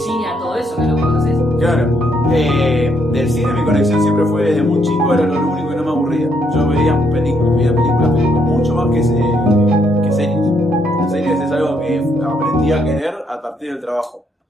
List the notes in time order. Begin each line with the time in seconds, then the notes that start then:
Already playing: F#2 G#4 A#4 F#5 C#6
0.08 A#5
0.26 B5
0.44 F#5
0.60 A#4
0.77 D#2 F#5
0.89 A#4
1.02 A#2 D#6
1.15 F#5
1.26 A#4
1.39 B4
1.51 A#4
1.62 A#2
1.74 B2
1.87 A#4
2.01 D#6
2.12 A#5
2.24 D#2 F#5
2.37 A#4
2.49 A#2 D#6
2.60 F#5
2.74 A#4
2.86 B4
2.97 A#4
3.10 A#2
3.21 B2
3.32 A#4
3.44 D#6
3.56 A#5
3.68 G#2 D#5
3.80 G#4
3.93 D#3 B5
4.05 D#5
4.18 G#4
4.28 A#4
4.39 G#4
4.52 D#3
4.62 F3
4.76 G#4
4.87 B5
5.00 G#5
5.10 F#2 F#5
5.23 A#4
5.35 C#3 A#5
5.47 F#5
5.61 A#4
5.72 B4
5.83 A#4
5.95 C#3
6.08 D#3
6.20 A#4
6.31 A#5
6.41 F#5
6.53 D#2 F#5
6.65 A#4
6.76 A#2 A#5
6.89 F#5
7.02 A#4
7.15 B4
7.28 A#4
7.40 A#2
7.52 B2
7.64 A#4
7.77 A#5
7.89 F#5
7.99 D#2 A#4
8.12 A#2
8.24 A#2 A#5
8.36 F#5
8.46 A#4
8.58 B4
8.72 A#4
8.84 A#2
8.96 B2
9.09 A#4
9.21 A#5
9.34 F#5
9.46 G#2 D#5
9.58 B4
9.71 D#3 G#5
9.84 D#5
9.96 B4
10.09 C#5
10.22 B4
10.33 D#3
10.46 F3
10.59 B4
10.72 G#5
10.85 B5
10.98 F#2 F#5
11.11 C#5
11.26 C#3 A#5
11.39 F#5
11.52 C#5
11.66 D#5
11.78 C#5
11.88 C#3
12.02 D#3
12.16 C#5
12.29 A#5
12.42 C#6
12.53 D#2 F#5
12.70 D#5
12.87 C#5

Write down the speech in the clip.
cine a todo eso, que es lo que vos haces. Claro. Eh, del cine mi conexión siempre fue desde muy chico, era lo, único que no me aburría. Yo veía películas, veía películas, películas, mucho más que, eh, que series. Las series es algo que aprendí a querer a partir del trabajo.